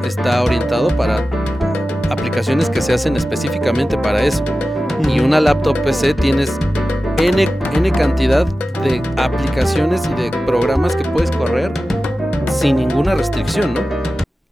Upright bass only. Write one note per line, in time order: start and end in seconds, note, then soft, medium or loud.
0.00 0.41 G2 medium
0.46 0.86 D2 medium
0.89 1.55 C2 medium
1.61 2.01 G2 loud
2.04 2.70 G2 medium
2.75 3.15 C2 loud
3.18 3.84 F2 medium
3.90 4.30 C2 loud
4.32 4.98 A1 medium
5.04 5.44 D2 loud
5.47 6.13 G1 medium
6.18 6.58 D2 loud
6.61 7.27 G1 loud
7.32 7.59 G1 loud
7.61 7.74 B1 medium
7.76 8.42 C2 loud
8.47 8.87 G2 loud
8.90 9.56 B1 medium
9.61 10.01 E2 loud
10.04 10.70 A1 medium
10.75 11.15 E2 loud
11.18 11.85 D#2 loud
11.90 12.30 G#1 loud
12.33 12.99 C#2 medium
13.05 13.45 G#1 loud
13.47 14.14 C2 medium
14.19 14.24 F2 loud